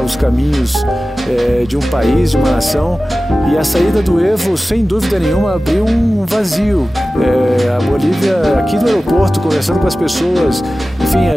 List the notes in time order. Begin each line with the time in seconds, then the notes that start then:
Already playing: G1 D#3 A#3 C4 D#4
0.09 snare
0.20 C2, brush sweep, kick
0.52 snare, hi-hat pedal
0.74 G#4 G#5
0.83 G1 F#5, brush sweep, kick
0.87 G4 C5 D#5 G5
1.16 snare, hi-hat pedal
1.38 snare
1.48 C2, brush sweep, kick
1.80 C5, snare, hi-hat pedal
2.01 D#3 A#3 C4 G4 A4, snare
2.12 G1 A#4, brush sweep, kick
2.32 D#3 A#3 C4 G4 C5
2.44 snare, hi-hat pedal
2.48 D5
2.65 D#5, muted upright bass stroke, snare
2.77 F1 D5, brush sweep, kick
3.00 D#5
3.09 F5, snare, hi-hat pedal
3.29 D#3 G#3 C4 F4 G5, kick
3.41 C2 G#5, brush sweep, kick
3.74 D#3 G#3 C4 F4, snare, hi-hat pedal
3.95 snare
4.06 F2 D#3 G#3 C4 F4, brush sweep, kick
4.38 snare, hi-hat pedal
4.59 snare
4.70 C2, brush sweep, kick
5.01 snare, hi-hat pedal
5.22 C5, snare
5.33 C2, brush sweep, kick
5.65 D#5, snare, hi-hat pedal
5.86 snare
5.98 G1, brush sweep, kick
6.30 snare, hi-hat pedal
6.51 D#5, snare
6.62 C2, brush sweep, kick
6.94 G5, snare, hi-hat pedal
7.05 D#2
7.14 G2 D#3 A#3 C4 G4
7.26 G2, brush sweep, kick
7.58 snare, hi-hat pedal
7.78 D#3 G#3 C4 F4, snare
7.90 G#2, brush sweep, kick
8.01 snare
8.11 snare
8.21 snare, hi-hat pedal
8.42 D#2 D#3 G#3 C4 G4, snare
8.54 D#2 F5, brush sweep, kick
8.76 D#5
8.85 snare, hi-hat pedal
9.06 F3 B3 D4 G4, muted upright bass stroke
9.18 G2, brush sweep, kick
9.50 snare, hi-hat pedal
9.70 F2 F3 B3 D4 G4
9.81 D2, brush sweep, kick
10.14 snare, hi-hat pedal
10.35 D#3 A#3 C4 G4, snare
10.46 C2, brush sweep, kick
10.79 snare, hi-hat pedal
10.99 D#3 A#3 C4 G4, snare
11.10 G1 F5, brush sweep, kick